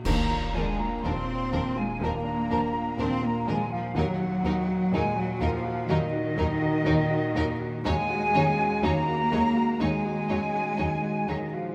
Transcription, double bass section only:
\new Staff \with { instrumentName = "Double bass section" } { \clef bass \time 4/4 \key bes \minor \tempo 4 = 62 ees,8 ees,8 ees,8 ees,8 ees,8 ees,8 ees,8 ees,8 | ees,8 ees,8 ees,8 ees,8 ees,8 ees,8 ees,8 ees,8 | ees,8 ees,8 ees,8 ees,8 ees,8 ees,8 ees,8 ees,8 | }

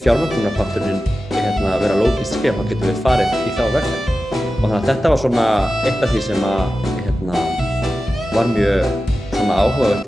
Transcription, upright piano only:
\new Staff \with { instrumentName = "Upright piano" } { \time 2/4 \key e \minor \tempo 4 = 120 r8 <b e' g'>16 r8. <b e' g'>16 r16 | r8 <b d' g'>16 r8. <b d' g'>16 r16 | r8 <a d' fis'>16 r8. <a d' fis'>16 r16 | r8 <b e' g'>16 r8. <b e' g'>16 r16 |
r8 <b e' g'>16 r8. <b e' g'>16 r16 | r8 <b d' g'>16 r8. <b d' g'>16 r16 | r8 <a d' fis'>16 r8. <a d' fis'>16 r16 | r8 <b e' g'>16 r8. <b e' g'>16 r16 |
r8 <b e' g'>16 r8. <b e' g'>16 r16 | r8 <b d' g'>16 r8. <b d' g'>16 r16 | }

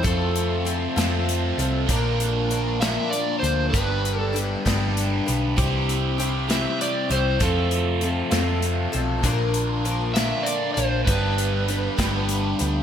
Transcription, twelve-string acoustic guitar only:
\new Staff \with { instrumentName = "Twelve-string acoustic guitar" } { \time 6/8 \key f \lydian \tempo 4. = 65 <f c' f' a'>4 <f c' f' a'>8 <f c' f' a'>4 <c' f' a'>8 | <bes, d f bes d' bes'>4 <f bes d' bes'>8 <bes, d f bes d' bes'>4 <f bes d' bes'>8 | <g, d g b d' b'>4 <g b d' b'>8 <g, d g b d' b'>4 <g b d' b'>8 | <c g c' e' g'>4 <g c' e' g'>8 <c g c' e' g'>4 <c' e' g'>8 |
<f c' f' a'>4 <f c' f' a'>8 <f c' f' a'>4 <c' f' a'>8 | <bes, d f bes d' bes'>4 <f bes d' bes'>8 <bes, d f bes d' bes'>4 <f bes d' bes'>8 | <g, d g b d' b'>4 <g b d' b'>8 <g, d g b d' b'>4 <g b d' b'>8 | }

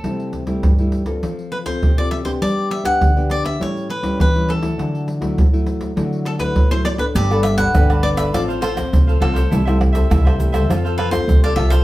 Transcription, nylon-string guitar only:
\new Staff \with { instrumentName = "Nylon-string guitar" } { \time 4/4 \key g \major \tempo 4 = 101 << { <g a e'>8. <g a e'>8 <g a e'>8 <c' f' a'>4 <c' f' a'>8 <c' f' a'>8 <b d' g'>16~ | <b d' g'>8. <b d' g'>8 <b d' g'>8. <g cis' e'>8 r16 <g cis' e'>8 <g cis' e'>8 <fis a e'>16~ | <fis a e'>8. <fis a e'>8 <fis a e'>8. <fis a e'>8. <fis a e'>8 <fis a e'>8 <b d' a'>16~ | <b d' a'>16 <b d' a'>8. <b d' a'>16 r16 <b d' a'>8 <f c' f'>8 r16 <f c' f'>8. <f c' f'>16 r16 |
<g a e'>16 <g a e'>8. <g a e'>16 r16 <g a e'>8 <c' f' a'>8 r16 <c' f' a'>8. <c' f' a'>8 | } \\ { c4 g,4 f4 c4 | g4 d4 a,4 e4 | d4 a,4 d4 a,4 | g4 d4 a,4 a,4 |
c4 g,4 f4 c4 | } >> }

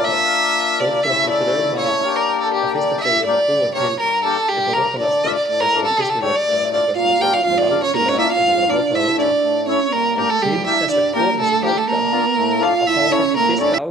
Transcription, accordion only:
<<
  \new Staff \with { instrumentName = "Accordion" } { \time 2/4 \tempo 4 = 122 <bes d' f'>2 | <cis a e'>2 | <bes d' g'>2 | r8 <bes d' g'>16 r8. <bes d' g'>16 r16 |
r8 <bes d' g'>16 r8. <bes d' bes'>16 r16 | r8 <a d' f'>16 r8. <a d' f'>16 r16 | r8 <a d' g'>16 r8. <a d' f'>16 r16 | r8 <bes d' f'>16 r8. <bes d' f'>16 r16 |
r8 <bes d' f'>16 r8. <bes d' f'>16 r16 | r8 <a cis' e'>16 r8. <a cis' e'>16 r16 | r8 <bes d' g'>16 r8. <bes d' g'>16 r16 | r8 <bes d' g'>16 r8. <bes d' g'>16 r16 |
r8 <d' f' a'>16 r8. <d' f' a'>16 r16 | r8 <cis' e' a'>16 r8. <cis' e' a'>16 r16 | }
  \new Staff \with { instrumentName = "Accordion" } { \clef bass \time 2/4 r2 | r2 | r2 | g,4 g,4 |
g,4 g,4 | d4 a,4 | d4 a,4 | bes,4 f,4 |
bes,4 f,4 | a,4 a,4 | g,4 g,4 | g,4 g,4 |
d4 a,4 | a,4 a,4 | }
>>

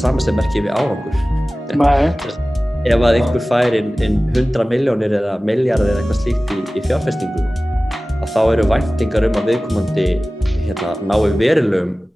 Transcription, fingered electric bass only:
\new Staff \with { instrumentName = "Fingered electric bass" } { \clef bass \time 4/4 \key ees \minor \tempo 4 = 84 ees,8. r8. ees,16 ees16 r8 ees,8 r16 des,16 r16 d,16 | ees,8. r8. f,16 ees16 r2 | ees,8. r8. ees,16 ees16 r8 ees,8 r16 des,16 r16 d,16 | ees,8. r8. f,16 ees16 r8 ees,8 r8 d,8 | }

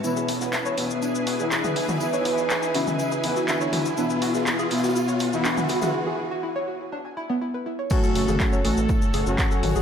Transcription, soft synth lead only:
\new Staff \with { instrumentName = "Soft synth lead" } { \time 4/4 \key e \mixolydian \tempo 4 = 122 b4. b2 r8 | r4. cis'4. d'4 | b4. b2 r8 | r1 |
a4. a2 r8 | }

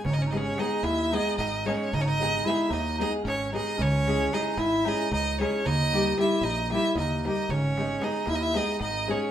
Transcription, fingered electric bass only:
\new Staff \with { instrumentName = "Fingered electric bass" } { \clef bass \time 7/8 \key gis \minor \tempo 4 = 113 gis,,4. dis,4 gis,,4 | gis,,4. dis,4 gis,,4 | cis,4. gis,,4 cis,4 | dis,4. ais,,4 dis,4 |
gis,,4. dis,4 gis,,4 | }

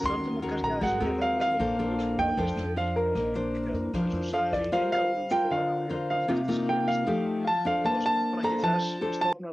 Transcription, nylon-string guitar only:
\new Staff \with { instrumentName = "Nylon-string guitar" } { \time 4/4 \key bes \major \tempo 4 = 154 << { <des' ges' bes'>4 <des' ges' bes'>4 <c' ges' bes'>8 <c' ges' bes'>4. | <d' a' c''>8 <d' a' c''>4. <d' a' c''>8 r8 <d' c''>4~ | <d' c''>8 <d' c''>4. <d' c''>4 <d' a' c''>8 r8 | \key g \minor <f' bes' c''>4 r8 <f' bes' c''>4. <f' bes' c''>4 |
<bes ees' f'>8 <bes ees' f'>4. <a ees' g'>4 r8 <d' a' c''>8~ | <d' a' c''>4. <d' a' c''>4. <d' a' c''>8 r8 | } \\ { ees2 aes2 | bes2 f2 | bes2 f2 | g2 d2 |
c2 f2 | bes2 f2 | } >> }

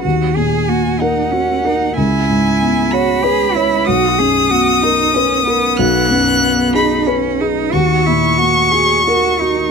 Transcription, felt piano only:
\new Staff \with { instrumentName = "Felt piano" } { \time 6/8 \key dis \phrygian \tempo 4. = 62 dis,8 ais,8 ais8 ais'8 fis'8 ais'8 | cis,8 gis,8 b8 cis''8 b'8 cis''8 | b,,8 fis,8 b8 ais'8 b'8 ais'8 | b,,8 fis,8 b8 gis'8 b'8 gis'8 |
dis,8 ais,8 ais8 fis'8 ais'8 fis'8 | }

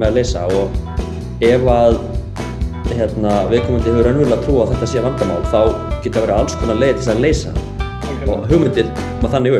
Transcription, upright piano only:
\new Staff \with { instrumentName = "Upright piano" } { \time 4/4 \key e \minor \tempo 4 = 128 << { r1 | r2. <g' e''>8 <b g'>8~ | <b g'>8 r2. r8 | r1 |
r1 | } \\ { <g b e' fis'>8 r8 <g b e' fis'>8 r8 <g b e' fis'>8 r8 <g b e' fis'>8 r8 | <g b e' fis'>8 r8 <g b e' fis'>8 r8 <g b e' fis'>8 r4. | <g b e' fis'>8 r8 <g b e' fis'>8 r8 <g b e' fis'>8 r8 <g b e' fis'>8 r8 | <g b e' fis'>8 r8 <g b e' fis'>8 r8 <g b e' g'>8 r8 <g b e' fis'>8 r8 |
<g b d' g'>8 r8 <g b d' g'>8 r8 <g b d' g'>8 r8 <g b d' g'>8 r8 | } >> }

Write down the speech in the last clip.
með að leysa. Og ef að hérna, viðkomandi hefur önvölu að trúa að þetta sé vandamál þá geta verið alls konar leið til að leysa okay. og hugmyndir maður þannig